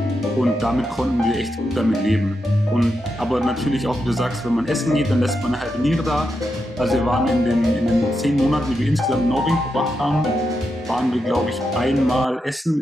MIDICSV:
0, 0, Header, 1, 5, 480
1, 0, Start_track
1, 0, Tempo, 370828
1, 296, Time_signature, 3, 2, 24, 8
1, 15851, End_track
2, 0, Start_track
2, 0, Title_t, "Upright piano"
2, 0, Program_c, 0, 0
2, 0, Note_on_c, 0, 58, 59
2, 0, Note_on_c, 0, 61, 54
2, 0, Note_on_c, 0, 64, 56
2, 0, Note_on_c, 0, 67, 62
2, 293, Note_off_c, 0, 58, 0
2, 295, Note_off_c, 0, 61, 0
2, 295, Note_on_c, 0, 56, 59
2, 298, Note_off_c, 0, 64, 0
2, 299, Note_off_c, 0, 67, 0
2, 299, Note_on_c, 0, 74, 88
2, 302, Note_on_c, 0, 60, 57
2, 309, Note_on_c, 0, 63, 55
2, 318, Note_on_c, 0, 67, 67
2, 369, Note_off_c, 0, 74, 0
2, 598, Note_on_c, 0, 75, 100
2, 1024, Note_off_c, 0, 56, 0
2, 1027, Note_off_c, 0, 60, 0
2, 1031, Note_off_c, 0, 63, 0
2, 1035, Note_off_c, 0, 67, 0
2, 1083, Note_on_c, 0, 77, 88
2, 1097, Note_off_c, 0, 75, 0
2, 1547, Note_on_c, 0, 79, 105
2, 1580, Note_off_c, 0, 77, 0
2, 2041, Note_on_c, 0, 58, 58
2, 2044, Note_on_c, 0, 61, 58
2, 2050, Note_on_c, 0, 65, 54
2, 2058, Note_on_c, 0, 67, 67
2, 2466, Note_off_c, 0, 79, 0
2, 2501, Note_on_c, 0, 75, 88
2, 2661, Note_off_c, 0, 58, 0
2, 2662, Note_off_c, 0, 61, 0
2, 2666, Note_off_c, 0, 65, 0
2, 2669, Note_off_c, 0, 67, 0
2, 2960, Note_off_c, 0, 75, 0
2, 3150, Note_on_c, 0, 74, 83
2, 3451, Note_off_c, 0, 74, 0
2, 3455, Note_on_c, 0, 75, 90
2, 3808, Note_off_c, 0, 75, 0
2, 3851, Note_on_c, 0, 76, 65
2, 3935, Note_on_c, 0, 77, 83
2, 3968, Note_off_c, 0, 76, 0
2, 4397, Note_off_c, 0, 77, 0
2, 4418, Note_on_c, 0, 79, 96
2, 4602, Note_on_c, 0, 56, 51
2, 4606, Note_on_c, 0, 59, 47
2, 4615, Note_on_c, 0, 63, 47
2, 4617, Note_on_c, 0, 65, 59
2, 5338, Note_off_c, 0, 56, 0
2, 5340, Note_off_c, 0, 59, 0
2, 5345, Note_off_c, 0, 63, 0
2, 5345, Note_off_c, 0, 65, 0
2, 5399, Note_on_c, 0, 77, 90
2, 5422, Note_off_c, 0, 79, 0
2, 5850, Note_off_c, 0, 77, 0
2, 6044, Note_on_c, 0, 57, 55
2, 6047, Note_on_c, 0, 61, 47
2, 6057, Note_on_c, 0, 62, 50
2, 6058, Note_on_c, 0, 74, 91
2, 6061, Note_on_c, 0, 64, 63
2, 6330, Note_off_c, 0, 57, 0
2, 6332, Note_off_c, 0, 61, 0
2, 6336, Note_off_c, 0, 62, 0
2, 6338, Note_off_c, 0, 64, 0
2, 6346, Note_off_c, 0, 74, 0
2, 6349, Note_on_c, 0, 75, 101
2, 6359, Note_on_c, 0, 58, 49
2, 6366, Note_on_c, 0, 60, 48
2, 6371, Note_on_c, 0, 63, 46
2, 6380, Note_on_c, 0, 65, 53
2, 6782, Note_off_c, 0, 58, 0
2, 6786, Note_off_c, 0, 60, 0
2, 6788, Note_off_c, 0, 63, 0
2, 6792, Note_off_c, 0, 65, 0
2, 6840, Note_on_c, 0, 77, 100
2, 6853, Note_off_c, 0, 75, 0
2, 7290, Note_off_c, 0, 77, 0
2, 7314, Note_on_c, 0, 74, 94
2, 7496, Note_on_c, 0, 58, 53
2, 7507, Note_on_c, 0, 62, 55
2, 7509, Note_on_c, 0, 63, 49
2, 7512, Note_on_c, 0, 65, 60
2, 8225, Note_off_c, 0, 58, 0
2, 8229, Note_off_c, 0, 74, 0
2, 8230, Note_off_c, 0, 62, 0
2, 8231, Note_off_c, 0, 63, 0
2, 8233, Note_off_c, 0, 65, 0
2, 8287, Note_on_c, 0, 72, 63
2, 8733, Note_off_c, 0, 72, 0
2, 8762, Note_on_c, 0, 75, 73
2, 8795, Note_on_c, 0, 72, 58
2, 8925, Note_on_c, 0, 80, 106
2, 8933, Note_on_c, 0, 58, 62
2, 8936, Note_on_c, 0, 60, 60
2, 8940, Note_on_c, 0, 63, 55
2, 8941, Note_off_c, 0, 72, 0
2, 8941, Note_off_c, 0, 75, 0
2, 8946, Note_on_c, 0, 65, 63
2, 8952, Note_on_c, 0, 77, 85
2, 9221, Note_on_c, 0, 79, 104
2, 9233, Note_off_c, 0, 77, 0
2, 9250, Note_off_c, 0, 80, 0
2, 9265, Note_on_c, 0, 75, 75
2, 9286, Note_off_c, 0, 79, 0
2, 9330, Note_off_c, 0, 75, 0
2, 9379, Note_on_c, 0, 77, 95
2, 9418, Note_on_c, 0, 72, 69
2, 9662, Note_off_c, 0, 58, 0
2, 9664, Note_off_c, 0, 60, 0
2, 9666, Note_off_c, 0, 63, 0
2, 9669, Note_off_c, 0, 65, 0
2, 9687, Note_on_c, 0, 74, 80
2, 9705, Note_off_c, 0, 72, 0
2, 9717, Note_off_c, 0, 77, 0
2, 9734, Note_on_c, 0, 70, 68
2, 9882, Note_on_c, 0, 75, 82
2, 9883, Note_off_c, 0, 74, 0
2, 9889, Note_off_c, 0, 70, 0
2, 9923, Note_on_c, 0, 72, 60
2, 10175, Note_on_c, 0, 77, 77
2, 10199, Note_off_c, 0, 72, 0
2, 10208, Note_off_c, 0, 75, 0
2, 10229, Note_on_c, 0, 72, 60
2, 10374, Note_on_c, 0, 57, 66
2, 10378, Note_on_c, 0, 60, 61
2, 10386, Note_on_c, 0, 67, 77
2, 10388, Note_on_c, 0, 63, 61
2, 10654, Note_off_c, 0, 57, 0
2, 10656, Note_off_c, 0, 60, 0
2, 10660, Note_off_c, 0, 67, 0
2, 10661, Note_off_c, 0, 63, 0
2, 10846, Note_on_c, 0, 57, 57
2, 10851, Note_on_c, 0, 60, 53
2, 10858, Note_on_c, 0, 63, 53
2, 10862, Note_on_c, 0, 67, 66
2, 11098, Note_off_c, 0, 77, 0
2, 11125, Note_off_c, 0, 72, 0
2, 11130, Note_off_c, 0, 57, 0
2, 11132, Note_off_c, 0, 60, 0
2, 11135, Note_off_c, 0, 63, 0
2, 11137, Note_off_c, 0, 67, 0
2, 11639, Note_on_c, 0, 79, 106
2, 11675, Note_on_c, 0, 74, 68
2, 11815, Note_on_c, 0, 55, 62
2, 11815, Note_on_c, 0, 60, 52
2, 11825, Note_on_c, 0, 62, 54
2, 11832, Note_on_c, 0, 65, 64
2, 12088, Note_off_c, 0, 79, 0
2, 12094, Note_off_c, 0, 55, 0
2, 12094, Note_off_c, 0, 60, 0
2, 12099, Note_off_c, 0, 62, 0
2, 12102, Note_off_c, 0, 65, 0
2, 12107, Note_off_c, 0, 74, 0
2, 12123, Note_on_c, 0, 82, 105
2, 12154, Note_on_c, 0, 79, 75
2, 12282, Note_off_c, 0, 82, 0
2, 12299, Note_off_c, 0, 79, 0
2, 12302, Note_on_c, 0, 84, 97
2, 12331, Note_on_c, 0, 79, 88
2, 12371, Note_off_c, 0, 84, 0
2, 12396, Note_off_c, 0, 79, 0
2, 12602, Note_on_c, 0, 55, 70
2, 12610, Note_on_c, 0, 60, 62
2, 12611, Note_on_c, 0, 82, 101
2, 12613, Note_on_c, 0, 62, 64
2, 12622, Note_on_c, 0, 65, 75
2, 12649, Note_on_c, 0, 79, 88
2, 12757, Note_off_c, 0, 55, 0
2, 12761, Note_off_c, 0, 60, 0
2, 12762, Note_off_c, 0, 62, 0
2, 12767, Note_off_c, 0, 65, 0
2, 13054, Note_off_c, 0, 82, 0
2, 13065, Note_off_c, 0, 79, 0
2, 13084, Note_on_c, 0, 79, 91
2, 13112, Note_on_c, 0, 75, 73
2, 13243, Note_off_c, 0, 79, 0
2, 13255, Note_on_c, 0, 57, 64
2, 13255, Note_on_c, 0, 60, 55
2, 13258, Note_off_c, 0, 75, 0
2, 13263, Note_on_c, 0, 78, 100
2, 13266, Note_on_c, 0, 63, 60
2, 13268, Note_on_c, 0, 66, 65
2, 13294, Note_on_c, 0, 75, 79
2, 14167, Note_off_c, 0, 78, 0
2, 14182, Note_off_c, 0, 75, 0
2, 14552, Note_on_c, 0, 75, 77
2, 14571, Note_on_c, 0, 72, 60
2, 14592, Note_off_c, 0, 57, 0
2, 14592, Note_off_c, 0, 60, 0
2, 14597, Note_off_c, 0, 63, 0
2, 14599, Note_off_c, 0, 66, 0
2, 14695, Note_on_c, 0, 55, 65
2, 14703, Note_on_c, 0, 60, 64
2, 14707, Note_on_c, 0, 63, 60
2, 14708, Note_off_c, 0, 72, 0
2, 14710, Note_on_c, 0, 65, 74
2, 14713, Note_off_c, 0, 75, 0
2, 14719, Note_on_c, 0, 80, 93
2, 14732, Note_on_c, 0, 77, 76
2, 14786, Note_off_c, 0, 80, 0
2, 14797, Note_off_c, 0, 77, 0
2, 15022, Note_on_c, 0, 79, 84
2, 15037, Note_on_c, 0, 75, 65
2, 15172, Note_off_c, 0, 79, 0
2, 15180, Note_off_c, 0, 75, 0
2, 15186, Note_on_c, 0, 77, 92
2, 15200, Note_on_c, 0, 73, 66
2, 15475, Note_off_c, 0, 73, 0
2, 15499, Note_off_c, 0, 77, 0
2, 15505, Note_on_c, 0, 73, 80
2, 15520, Note_on_c, 0, 70, 57
2, 15661, Note_off_c, 0, 70, 0
2, 15669, Note_off_c, 0, 73, 0
2, 15693, Note_on_c, 0, 75, 83
2, 15699, Note_on_c, 0, 72, 64
2, 15851, Note_off_c, 0, 55, 0
2, 15851, Note_off_c, 0, 60, 0
2, 15851, Note_off_c, 0, 63, 0
2, 15851, Note_off_c, 0, 65, 0
2, 15851, Note_off_c, 0, 72, 0
2, 15851, Note_off_c, 0, 75, 0
2, 15851, End_track
3, 0, Start_track
3, 0, Title_t, "Upright bass"
3, 0, Program_c, 1, 32
3, 0, Note_on_c, 1, 31, 81
3, 278, Note_off_c, 1, 31, 0
3, 293, Note_on_c, 1, 32, 74
3, 761, Note_off_c, 1, 32, 0
3, 777, Note_on_c, 1, 36, 82
3, 1065, Note_off_c, 1, 36, 0
3, 1253, Note_on_c, 1, 38, 86
3, 1721, Note_off_c, 1, 38, 0
3, 1735, Note_on_c, 1, 39, 80
3, 2202, Note_off_c, 1, 39, 0
3, 2211, Note_on_c, 1, 41, 73
3, 2680, Note_off_c, 1, 41, 0
3, 2696, Note_on_c, 1, 43, 76
3, 3163, Note_off_c, 1, 43, 0
3, 3170, Note_on_c, 1, 44, 77
3, 3640, Note_off_c, 1, 44, 0
3, 3652, Note_on_c, 1, 41, 78
3, 4121, Note_off_c, 1, 41, 0
3, 4132, Note_on_c, 1, 39, 80
3, 4601, Note_off_c, 1, 39, 0
3, 4610, Note_on_c, 1, 37, 88
3, 5080, Note_off_c, 1, 37, 0
3, 5087, Note_on_c, 1, 35, 89
3, 5558, Note_off_c, 1, 35, 0
3, 5570, Note_on_c, 1, 34, 86
3, 6040, Note_off_c, 1, 34, 0
3, 6052, Note_on_c, 1, 36, 90
3, 6521, Note_off_c, 1, 36, 0
3, 6533, Note_on_c, 1, 31, 83
3, 7001, Note_off_c, 1, 31, 0
3, 7014, Note_on_c, 1, 34, 73
3, 7482, Note_off_c, 1, 34, 0
3, 7495, Note_on_c, 1, 36, 84
3, 7962, Note_off_c, 1, 36, 0
3, 7978, Note_on_c, 1, 38, 73
3, 8444, Note_off_c, 1, 38, 0
3, 8453, Note_on_c, 1, 34, 82
3, 8921, Note_off_c, 1, 34, 0
3, 8931, Note_on_c, 1, 36, 91
3, 9093, Note_on_c, 1, 32, 60
3, 9113, Note_off_c, 1, 36, 0
3, 9250, Note_off_c, 1, 32, 0
3, 9257, Note_on_c, 1, 29, 65
3, 9406, Note_off_c, 1, 29, 0
3, 9414, Note_on_c, 1, 38, 90
3, 9881, Note_off_c, 1, 38, 0
3, 9891, Note_on_c, 1, 39, 74
3, 10359, Note_off_c, 1, 39, 0
3, 10367, Note_on_c, 1, 41, 82
3, 10837, Note_off_c, 1, 41, 0
3, 10846, Note_on_c, 1, 36, 84
3, 11316, Note_off_c, 1, 36, 0
3, 11331, Note_on_c, 1, 33, 84
3, 11621, Note_off_c, 1, 33, 0
3, 11810, Note_on_c, 1, 34, 98
3, 12278, Note_off_c, 1, 34, 0
3, 12286, Note_on_c, 1, 36, 90
3, 12756, Note_off_c, 1, 36, 0
3, 12770, Note_on_c, 1, 38, 76
3, 13238, Note_off_c, 1, 38, 0
3, 13253, Note_on_c, 1, 39, 88
3, 13719, Note_off_c, 1, 39, 0
3, 13734, Note_on_c, 1, 40, 90
3, 14200, Note_off_c, 1, 40, 0
3, 14214, Note_on_c, 1, 42, 80
3, 14502, Note_off_c, 1, 42, 0
3, 14694, Note_on_c, 1, 41, 84
3, 15159, Note_off_c, 1, 41, 0
3, 15175, Note_on_c, 1, 39, 92
3, 15640, Note_off_c, 1, 39, 0
3, 15657, Note_on_c, 1, 37, 89
3, 15851, Note_off_c, 1, 37, 0
3, 15851, End_track
4, 0, Start_track
4, 0, Title_t, "Muted upright bass strokes"
4, 1072, Note_on_c, 9, 29, 40
4, 1202, Note_off_c, 9, 29, 0
4, 11633, Note_on_c, 9, 29, 36
4, 11762, Note_off_c, 9, 29, 0
4, 14533, Note_on_c, 9, 29, 35
4, 14663, Note_off_c, 9, 29, 0
4, 15851, End_track
5, 0, Start_track
5, 0, Title_t, "Drums"
5, 122, Note_on_c, 9, 51, 37
5, 252, Note_off_c, 9, 51, 0
5, 293, Note_on_c, 9, 51, 57
5, 297, Note_on_c, 9, 36, 18
5, 422, Note_off_c, 9, 51, 0
5, 426, Note_off_c, 9, 36, 0
5, 773, Note_on_c, 9, 44, 46
5, 773, Note_on_c, 9, 51, 58
5, 777, Note_on_c, 9, 36, 19
5, 903, Note_off_c, 9, 44, 0
5, 903, Note_off_c, 9, 51, 0
5, 907, Note_off_c, 9, 36, 0
5, 1086, Note_on_c, 9, 51, 41
5, 1216, Note_off_c, 9, 51, 0
5, 1257, Note_on_c, 9, 36, 24
5, 1258, Note_on_c, 9, 44, 44
5, 1258, Note_on_c, 9, 51, 47
5, 1386, Note_off_c, 9, 36, 0
5, 1387, Note_off_c, 9, 44, 0
5, 1387, Note_off_c, 9, 51, 0
5, 1568, Note_on_c, 9, 38, 30
5, 1697, Note_off_c, 9, 38, 0
5, 1732, Note_on_c, 9, 51, 57
5, 1734, Note_on_c, 9, 36, 15
5, 1861, Note_off_c, 9, 51, 0
5, 1863, Note_off_c, 9, 36, 0
5, 2209, Note_on_c, 9, 44, 44
5, 2209, Note_on_c, 9, 51, 52
5, 2213, Note_on_c, 9, 36, 18
5, 2338, Note_off_c, 9, 44, 0
5, 2338, Note_off_c, 9, 51, 0
5, 2343, Note_off_c, 9, 36, 0
5, 2520, Note_on_c, 9, 51, 63
5, 2649, Note_off_c, 9, 51, 0
5, 2694, Note_on_c, 9, 36, 17
5, 2823, Note_off_c, 9, 36, 0
5, 3165, Note_on_c, 9, 51, 49
5, 3172, Note_on_c, 9, 36, 22
5, 3295, Note_off_c, 9, 51, 0
5, 3301, Note_off_c, 9, 36, 0
5, 3650, Note_on_c, 9, 44, 53
5, 3650, Note_on_c, 9, 51, 57
5, 3653, Note_on_c, 9, 36, 18
5, 3779, Note_off_c, 9, 44, 0
5, 3779, Note_off_c, 9, 51, 0
5, 3782, Note_off_c, 9, 36, 0
5, 3957, Note_on_c, 9, 51, 70
5, 3963, Note_on_c, 9, 36, 69
5, 4086, Note_off_c, 9, 51, 0
5, 4092, Note_off_c, 9, 36, 0
5, 4131, Note_on_c, 9, 44, 40
5, 4261, Note_off_c, 9, 44, 0
5, 4438, Note_on_c, 9, 51, 38
5, 4568, Note_off_c, 9, 51, 0
5, 4609, Note_on_c, 9, 51, 50
5, 4612, Note_on_c, 9, 36, 23
5, 4739, Note_off_c, 9, 51, 0
5, 4741, Note_off_c, 9, 36, 0
5, 5086, Note_on_c, 9, 44, 51
5, 5086, Note_on_c, 9, 51, 51
5, 5092, Note_on_c, 9, 36, 18
5, 5215, Note_off_c, 9, 44, 0
5, 5215, Note_off_c, 9, 51, 0
5, 5221, Note_off_c, 9, 36, 0
5, 5394, Note_on_c, 9, 51, 42
5, 5524, Note_off_c, 9, 51, 0
5, 5570, Note_on_c, 9, 44, 49
5, 5570, Note_on_c, 9, 51, 52
5, 5574, Note_on_c, 9, 36, 19
5, 5699, Note_off_c, 9, 44, 0
5, 5699, Note_off_c, 9, 51, 0
5, 5703, Note_off_c, 9, 36, 0
5, 6051, Note_on_c, 9, 51, 55
5, 6054, Note_on_c, 9, 36, 17
5, 6181, Note_off_c, 9, 51, 0
5, 6183, Note_off_c, 9, 36, 0
5, 6533, Note_on_c, 9, 44, 62
5, 6533, Note_on_c, 9, 51, 54
5, 6534, Note_on_c, 9, 36, 19
5, 6663, Note_off_c, 9, 36, 0
5, 6663, Note_off_c, 9, 44, 0
5, 6663, Note_off_c, 9, 51, 0
5, 6837, Note_on_c, 9, 51, 42
5, 6967, Note_off_c, 9, 51, 0
5, 7004, Note_on_c, 9, 44, 49
5, 7004, Note_on_c, 9, 51, 53
5, 7013, Note_on_c, 9, 36, 18
5, 7134, Note_off_c, 9, 44, 0
5, 7134, Note_off_c, 9, 51, 0
5, 7143, Note_off_c, 9, 36, 0
5, 7171, Note_on_c, 9, 38, 29
5, 7301, Note_off_c, 9, 38, 0
5, 7317, Note_on_c, 9, 51, 39
5, 7333, Note_on_c, 9, 38, 33
5, 7447, Note_off_c, 9, 51, 0
5, 7463, Note_off_c, 9, 38, 0
5, 7655, Note_on_c, 9, 38, 41
5, 7784, Note_off_c, 9, 38, 0
5, 7815, Note_on_c, 9, 38, 61
5, 7944, Note_off_c, 9, 38, 0
5, 7972, Note_on_c, 9, 38, 56
5, 8101, Note_off_c, 9, 38, 0
5, 8129, Note_on_c, 9, 38, 53
5, 8258, Note_off_c, 9, 38, 0
5, 8289, Note_on_c, 9, 38, 72
5, 8419, Note_off_c, 9, 38, 0
5, 8446, Note_on_c, 9, 44, 50
5, 8450, Note_on_c, 9, 38, 45
5, 8576, Note_off_c, 9, 44, 0
5, 8580, Note_off_c, 9, 38, 0
5, 8760, Note_on_c, 9, 49, 55
5, 8763, Note_on_c, 9, 36, 61
5, 8889, Note_off_c, 9, 49, 0
5, 8892, Note_off_c, 9, 36, 0
5, 8933, Note_on_c, 9, 36, 20
5, 9063, Note_off_c, 9, 36, 0
5, 9242, Note_on_c, 9, 36, 60
5, 9371, Note_off_c, 9, 36, 0
5, 9409, Note_on_c, 9, 44, 53
5, 9409, Note_on_c, 9, 51, 61
5, 9413, Note_on_c, 9, 36, 20
5, 9538, Note_off_c, 9, 44, 0
5, 9538, Note_off_c, 9, 51, 0
5, 9542, Note_off_c, 9, 36, 0
5, 9713, Note_on_c, 9, 51, 46
5, 9720, Note_on_c, 9, 36, 53
5, 9842, Note_off_c, 9, 51, 0
5, 9850, Note_off_c, 9, 36, 0
5, 9888, Note_on_c, 9, 44, 58
5, 9888, Note_on_c, 9, 51, 63
5, 9891, Note_on_c, 9, 36, 18
5, 10018, Note_off_c, 9, 44, 0
5, 10018, Note_off_c, 9, 51, 0
5, 10021, Note_off_c, 9, 36, 0
5, 10199, Note_on_c, 9, 49, 69
5, 10200, Note_on_c, 9, 36, 78
5, 10329, Note_off_c, 9, 49, 0
5, 10330, Note_off_c, 9, 36, 0
5, 10848, Note_on_c, 9, 44, 53
5, 10848, Note_on_c, 9, 51, 65
5, 10849, Note_on_c, 9, 36, 21
5, 10978, Note_off_c, 9, 44, 0
5, 10978, Note_off_c, 9, 51, 0
5, 10979, Note_off_c, 9, 36, 0
5, 11014, Note_on_c, 9, 38, 31
5, 11143, Note_off_c, 9, 38, 0
5, 11160, Note_on_c, 9, 51, 48
5, 11171, Note_on_c, 9, 38, 46
5, 11290, Note_off_c, 9, 51, 0
5, 11301, Note_off_c, 9, 38, 0
5, 11325, Note_on_c, 9, 51, 54
5, 11329, Note_on_c, 9, 36, 21
5, 11455, Note_off_c, 9, 51, 0
5, 11458, Note_off_c, 9, 36, 0
5, 11805, Note_on_c, 9, 51, 58
5, 11809, Note_on_c, 9, 36, 22
5, 11935, Note_off_c, 9, 51, 0
5, 11938, Note_off_c, 9, 36, 0
5, 12118, Note_on_c, 9, 51, 49
5, 12247, Note_off_c, 9, 51, 0
5, 12285, Note_on_c, 9, 44, 52
5, 12285, Note_on_c, 9, 51, 67
5, 12289, Note_on_c, 9, 36, 24
5, 12414, Note_off_c, 9, 44, 0
5, 12414, Note_off_c, 9, 51, 0
5, 12418, Note_off_c, 9, 36, 0
5, 12765, Note_on_c, 9, 44, 56
5, 12765, Note_on_c, 9, 51, 59
5, 12771, Note_on_c, 9, 36, 25
5, 12894, Note_off_c, 9, 44, 0
5, 12894, Note_off_c, 9, 51, 0
5, 12900, Note_off_c, 9, 36, 0
5, 13080, Note_on_c, 9, 36, 51
5, 13210, Note_off_c, 9, 36, 0
5, 13254, Note_on_c, 9, 36, 20
5, 13254, Note_on_c, 9, 51, 60
5, 13383, Note_off_c, 9, 36, 0
5, 13384, Note_off_c, 9, 51, 0
5, 13416, Note_on_c, 9, 38, 28
5, 13546, Note_off_c, 9, 38, 0
5, 13577, Note_on_c, 9, 38, 41
5, 13706, Note_off_c, 9, 38, 0
5, 13730, Note_on_c, 9, 44, 52
5, 13730, Note_on_c, 9, 51, 64
5, 13734, Note_on_c, 9, 36, 25
5, 13859, Note_off_c, 9, 44, 0
5, 13859, Note_off_c, 9, 51, 0
5, 13863, Note_off_c, 9, 36, 0
5, 14042, Note_on_c, 9, 51, 46
5, 14046, Note_on_c, 9, 38, 52
5, 14171, Note_off_c, 9, 51, 0
5, 14175, Note_off_c, 9, 38, 0
5, 14208, Note_on_c, 9, 51, 59
5, 14215, Note_on_c, 9, 36, 19
5, 14338, Note_off_c, 9, 51, 0
5, 14344, Note_off_c, 9, 36, 0
5, 14688, Note_on_c, 9, 51, 63
5, 14696, Note_on_c, 9, 36, 29
5, 14818, Note_off_c, 9, 51, 0
5, 14825, Note_off_c, 9, 36, 0
5, 15009, Note_on_c, 9, 38, 37
5, 15138, Note_off_c, 9, 38, 0
5, 15171, Note_on_c, 9, 44, 52
5, 15171, Note_on_c, 9, 51, 69
5, 15176, Note_on_c, 9, 36, 24
5, 15301, Note_off_c, 9, 44, 0
5, 15301, Note_off_c, 9, 51, 0
5, 15305, Note_off_c, 9, 36, 0
5, 15481, Note_on_c, 9, 51, 44
5, 15610, Note_off_c, 9, 51, 0
5, 15650, Note_on_c, 9, 44, 58
5, 15650, Note_on_c, 9, 51, 69
5, 15656, Note_on_c, 9, 36, 17
5, 15779, Note_off_c, 9, 44, 0
5, 15779, Note_off_c, 9, 51, 0
5, 15786, Note_off_c, 9, 36, 0
5, 15851, End_track
0, 0, End_of_file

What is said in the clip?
Und damit konnten wir echt gut damit leben. Und aber natürlich auch, wie du sagst, wenn man essen geht, dann lässt man eine halbe Niere da. Also wir waren in den, in den zehn Monaten, die wir insgesamt in Norwegen verbracht haben, waren wir, glaube ich, einmal essen.